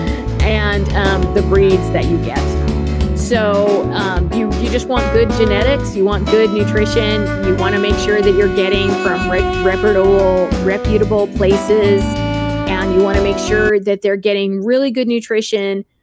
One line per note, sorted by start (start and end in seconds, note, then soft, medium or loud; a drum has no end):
0.00 0.36 B2 medium
0.00 0.36 A3 medium
0.00 0.40 B3 medium
0.00 0.40 C#4 medium
0.00 5.57 C#4 medium
0.00 0.40 E4 medium
0.00 0.40 A4 medium
0.00 0.36 G#5 medium
0.07 kick medium
0.07 snare soft
0.07 hi-hat pedal medium
0.07 ride medium
0.07 low conga medium
0.26 0.38 A1 medium
0.26 snare soft
0.40 0.67 D2 medium
0.40 5.58 C#3 medium
0.40 5.57 F#3 medium
0.40 5.57 E4 medium
0.40 kick loud
0.40 hi-hat pedal medium
0.40 ride medium
0.72 1.28 D2 medium
0.72 hi-hat pedal medium
0.72 ride medium
0.90 kick medium
0.90 ride medium
1.05 1.60 A3 medium
1.05 1.60 C#4 medium
1.05 1.60 E4 medium
1.05 1.60 F#4 medium
1.05 snare loud
1.05 hi-hat pedal medium
1.05 ride medium
1.23 kick medium
1.23 high conga medium
1.37 1.53 D2 medium
1.37 hi-hat pedal medium
1.37 ride medium
1.37 low conga medium
1.55 1.68 D3 medium
1.55 kick medium
1.70 2.25 A1 medium
1.70 2.25 A3 medium
1.70 2.25 C#4 medium
1.70 2.25 E4 medium
1.70 2.25 F#4 medium
1.70 hi-hat pedal medium
1.70 ride medium
2.02 kick medium
2.02 hi-hat pedal medium
2.02 ride medium
2.02 high conga medium
2.21 snare soft
2.36 2.51 D2 medium
2.36 3.44 A3 medium
2.36 3.44 C#4 medium
2.36 3.44 E4 medium
2.36 3.44 F#4 medium
2.36 snare medium
2.36 hi-hat pedal medium
2.36 ride medium
2.54 3.21 D2 medium
2.54 snare soft
2.67 kick medium
2.67 snare soft
2.67 hi-hat pedal medium
2.67 ride medium
2.67 low conga medium
2.87 snare soft
2.87 ride medium
3.01 kick loud
3.01 hi-hat pedal medium
3.01 high tom medium
3.19 high tom medium
3.34 3.61 F#2 medium
3.34 hi-hat pedal medium
3.34 low conga medium
3.53 snare medium
3.66 4.21 A3 medium
3.66 4.20 C#4 medium
3.66 4.21 E4 medium
3.66 4.21 F#4 medium
3.66 snare medium
3.66 hi-hat pedal medium
3.84 4.11 B2 medium
3.84 high conga medium
3.98 snare medium
3.98 hi-hat pedal medium
3.98 low conga medium
4.17 4.29 D2 medium
4.17 kick medium
4.31 4.86 A3 medium
4.31 4.86 C#4 medium
4.31 4.86 E4 medium
4.31 4.86 F#4 medium
4.31 hi-hat pedal medium
4.49 4.76 C#2 medium
4.49 snare medium
4.64 snare medium
4.64 hi-hat pedal medium
4.96 5.25 B1 medium
4.96 5.62 A3 medium
4.96 5.26 C#4 medium
4.96 5.62 C#4 medium
4.96 5.61 E4 medium
4.96 5.62 G#4 medium
4.96 snare medium
4.96 hi-hat pedal medium
5.15 floor tom medium
5.29 5.58 A1 medium
5.29 5.90 B3 loud
5.29 snare medium
5.29 hi-hat pedal medium
5.29 low conga medium
5.47 kick medium
5.62 5.89 A1 medium
5.62 6.16 G3 medium
5.62 6.17 B3 medium
5.62 6.16 D4 medium
5.62 6.17 E4 medium
5.62 kick medium
5.62 ride medium
5.80 ride medium
5.94 muted fretless electric bass stroke soft
5.94 hi-hat pedal medium
6.12 6.24 D2 medium
6.12 ride medium
6.12 high conga medium
6.26 7.21 G3 medium
6.26 7.21 B3 medium
6.26 7.22 D4 medium
6.26 6.57 E4 medium
6.26 7.22 E4 medium
6.26 snare medium
6.26 ride medium
6.45 muted fretless electric bass stroke soft
6.45 ride medium
6.59 6.87 A2 medium
6.59 7.53 D4 medium
6.59 snare soft
6.59 hi-hat pedal medium
6.59 low conga medium
6.77 kick medium
6.77 ride medium
6.92 7.35 A1 medium
6.92 ride medium
7.10 ride medium
7.26 snare soft
7.26 hi-hat pedal medium
7.43 7.70 G1 medium
7.43 7.89 G3 medium
7.43 7.90 B3 medium
7.43 7.90 D4 medium
7.43 7.90 E4 medium
7.43 ride medium
7.58 8.19 F#4 medium
7.58 ride medium
7.76 ride medium
7.90 8.05 E1 medium
7.90 8.73 G3 medium
7.90 8.73 B3 medium
7.90 8.73 D4 medium
7.90 8.73 F#4 medium
7.90 kick medium
7.90 snare medium
7.90 hi-hat pedal medium
7.90 low conga medium
8.09 snare soft
8.09 ride medium
8.22 8.51 E1 medium
8.22 10.22 F#4 loud
8.22 ride medium
8.41 ride medium
8.56 muted fretless electric bass stroke soft
8.56 hi-hat pedal medium
8.73 8.86 G1 medium
8.73 snare soft
8.73 ride medium
8.73 high conga medium
8.88 9.54 G3 medium
8.88 9.54 B3 medium
8.88 9.54 D4 medium
8.88 9.54 E4 medium
8.88 snare medium
8.88 ride medium
9.05 muted fretless electric bass stroke soft
9.05 ride medium
9.05 high conga medium
9.20 9.49 F1 medium
9.20 hi-hat pedal medium
9.20 low conga medium
9.39 kick medium
9.39 ride medium
9.53 9.97 F#1 medium
9.53 ride medium
9.72 snare soft
9.72 ride medium
9.86 hi-hat pedal medium
10.04 10.32 E1 medium
10.04 10.72 F#3 medium
10.04 10.72 A3 medium
10.04 10.72 C#4 medium
10.04 10.72 E4 medium
10.04 ride soft
10.19 10.55 C#4 medium
10.19 ride medium
10.37 ride soft
10.51 10.67 F#2 medium
10.51 11.19 B3 medium
10.51 kick medium
10.51 snare medium
10.51 hi-hat pedal medium
10.51 low conga medium
10.70 snare soft
10.70 ride medium
10.85 11.12 A1 medium
10.85 11.40 G3 medium
10.85 11.40 B3 medium
10.85 11.40 D4 medium
10.85 11.40 E4 medium
10.85 kick medium
10.85 ride medium
11.03 ride medium
11.18 hi-hat pedal medium
11.35 11.49 D2 medium
11.35 snare soft
11.35 ride medium
11.35 high conga medium
11.50 12.46 G3 medium
11.50 12.46 B3 medium
11.50 12.46 D4 medium
11.50 11.86 E4 medium
11.50 12.46 G4 medium
11.50 snare medium
11.50 ride medium
11.68 muted fretless electric bass stroke soft
11.68 ride medium
11.68 high conga medium
11.82 12.11 A2 medium
11.82 12.84 D4 medium
11.82 snare soft
11.82 hi-hat pedal medium
11.82 low conga medium
12.01 kick medium
12.01 ride medium
12.16 12.59 A1 medium
12.16 ride medium
12.34 snare soft
12.34 ride medium
12.48 snare soft
12.48 hi-hat pedal medium
12.66 12.95 F#1 medium
12.66 13.12 G3 medium
12.66 13.12 B3 medium
12.66 13.13 D4 medium
12.66 13.15 E4 medium
12.66 ride medium
12.81 13.49 E4 medium
12.81 ride medium
13.00 ride medium
13.13 13.30 E1 medium
13.13 13.70 G3 medium
13.13 13.70 B3 medium
13.13 13.70 D4 medium
13.13 13.70 F#4 medium
13.13 kick medium
13.13 snare medium
13.13 hi-hat pedal medium
13.13 low conga medium
13.32 snare soft
13.32 ride medium
13.47 13.70 E1 medium
13.47 13.70 F#4 loud
13.47 ride medium
13.65 ride medium
13.65 high conga medium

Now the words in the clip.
and um, the breeds that you get. So um, you you just want good genetics, you want good nutrition, you want to make sure that you're getting from re- reputable reputable places, and you want to make sure that they're getting really good nutrition